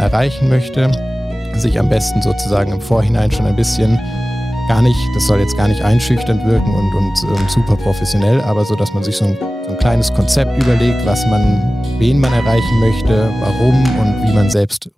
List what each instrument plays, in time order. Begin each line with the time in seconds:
Already playing: upright bass A#1, violin E5
0.07 steel-string acoustic guitar A#2, violin C#5, kick
0.49 steel-string acoustic guitar F#4
0.73 upright bass G#1, violin D#5
0.89 upright bass A#1, steel-string acoustic guitar C#4
1.30 steel-string acoustic guitar A#4, violin E5
1.70 upright bass A#1, steel-string acoustic guitar F#4, violin F#5, kick
2.11 steel-string acoustic guitar A#4
2.51 upright bass C#2, steel-string acoustic guitar F#4
2.91 upright bass B1, steel-string acoustic guitar B2
3.31 steel-string acoustic guitar B2, upright piano D#4 A#4 B4 F#5, violin F#5, kick
3.74 steel-string acoustic guitar D#4
3.97 upright bass A#1, violin G#5
4.13 upright bass B1, steel-string acoustic guitar B3
4.55 violin A#5
4.94 upright bass B1, steel-string acoustic guitar D#4, violin B5, kick
5.36 steel-string acoustic guitar G#4
5.60 steel-string acoustic guitar A#4, violin G#5
5.76 steel-string acoustic guitar D#4
6.15 steel-string acoustic guitar B3, upright piano D#4 A#4 B4 F#5, violin F#5
6.56 upright bass F#1, steel-string acoustic guitar F#3, upright piano C#4 F#4 A#4 F#5, violin A#5, kick
6.97 steel-string acoustic guitar F#4
7.22 upright bass G#1, violin A#5
7.37 upright bass F#1, steel-string acoustic guitar C#4, clap
7.79 steel-string acoustic guitar A#4, violin G#5
8.18 steel-string acoustic guitar F#4, violin A#5
8.60 steel-string acoustic guitar A#4
9.01 steel-string acoustic guitar F#4, violin C#5
9.40 upright piano C#4 F#4 A#4 F#5, steel-string acoustic guitar C#4, violin D#5
9.80 upright bass B1, steel-string acoustic guitar B2 B4, ambient pad D#3 F#3 B3, upright piano F#4 B4 D#5, kick
10.22 tambourine
10.46 upright piano F#4 B4 F#5, violin E5
10.62 steel-string acoustic guitar B3, clap
10.86 upright piano F#4 B4 D#5
11.02 steel-string acoustic guitar D#4, violin F#5, tambourine
11.43 upright bass B1, steel-string acoustic guitar F#3, kick
11.84 steel-string acoustic guitar B4, tambourine
12.25 steel-string acoustic guitar B3, violin B5, clap
12.65 upright bass F#1, steel-string acoustic guitar D#4, tambourine
13.04 upright bass B1, steel-string acoustic guitar B2 B4, ambient pad B3, upright piano F#4 B4 D#5, kick
13.09 violin G#5
13.45 steel-string acoustic guitar D#4, tambourine
13.69 upright piano F#4 B4 F#5
13.86 steel-string acoustic guitar B3, violin F#5, clap
14.09 upright piano F#4 B4 F#5
14.27 violin E5, tambourine